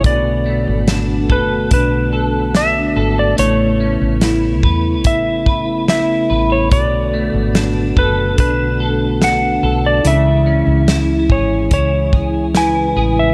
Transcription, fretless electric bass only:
X:1
M:4/4
L:1/16
Q:1/4=72
K:Bdor
V:1 name="Fretless electric bass" clef=bass
B,,,3 G,,,3 F,,,2 B,,,6 G,,,2 | A,,,3 A,,,3 E,,2 A,,,6 A,,,2 | B,,,3 G,,,3 F,,,2 B,,,6 B,,,2 | C,,3 C,,3 G,,,2 C,,6 A,,,2 |]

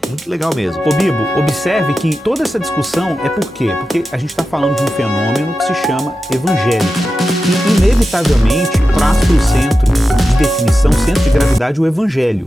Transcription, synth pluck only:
X:1
M:4/4
L:1/16
Q:"Swing 16ths" 1/4=124
K:F#m
V:1 name="Synth pluck"
z16 | z16 | z6 c2 z6 f2 | a2 z3 f3 z8 |
z6 c2 z6 f2 | z3 f f z c2 z4 c3 z |]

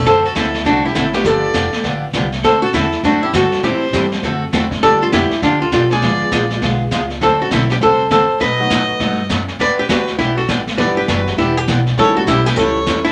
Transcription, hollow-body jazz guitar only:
X:1
M:4/4
L:1/8
Q:"Swing" 1/4=201
K:Dmix
V:1 name="Hollow-body jazz guitar"
A F E2 D E E G | A4 z4 | A F E2 D E F2 | G4 z4 |
A =F E2 D F F ^G- | ^G4 z4 | A F E G A2 A2 | B6 z2 |
B G F2 E F z2 | B G F2 E G z2 | A F E G A3 E |]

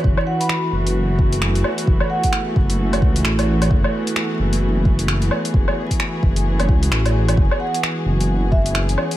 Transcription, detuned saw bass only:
X:1
M:4/4
L:1/16
Q:"Swing 16ths" 1/4=131
K:F#m
V:1 name="Detuned saw bass" clef=bass
F,,, z4 z F,,,8 z2 | F,,, z4 z F,,,4 C,,2 A,,,4 | F,,, z4 z F,,,8 z2 | F,,, z4 z F,,,4 C,,2 A,,,4 |
F,,, z4 z F,,,8 z2 |]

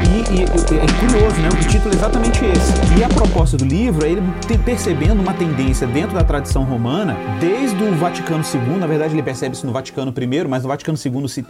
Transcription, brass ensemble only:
X:1
M:4/4
L:1/16
Q:1/4=144
K:Fm
V:1 name="Brass ensemble"
[A,FG]3 [A,FG]12- [A,FG]- | [A,FG]3 [A,FG]8 [A,FG] z4 | z16 | z16 |
z16 | z16 |]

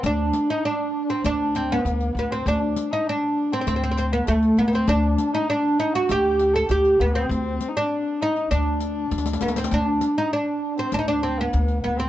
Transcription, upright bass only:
X:1
M:4/4
L:1/8
Q:1/4=99
K:none
V:1 name="Upright bass" clef=bass
D,, z3 D,,2 D,, D,, | D,, z3 D,,2 D,, D,, | D,, z3 D,,2 D,, D,, | D,, z3 D,,2 D,, D,, |
D,, z3 D,,2 D,, D,, |]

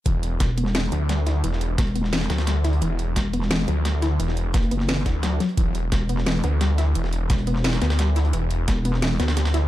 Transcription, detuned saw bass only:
X:1
M:4/4
L:1/8
Q:1/4=174
K:Em
V:1 name="Detuned saw bass" clef=bass
E,,,2 z3 D,,3 | E,,,2 z3 D,,3 | E,,,2 z3 D,,3 | E,,,2 z3 D,,2 z |
E,,,2 z3 D,,3 | E,,,2 z3 D,,3 | E,,,2 z3 D,,3 |]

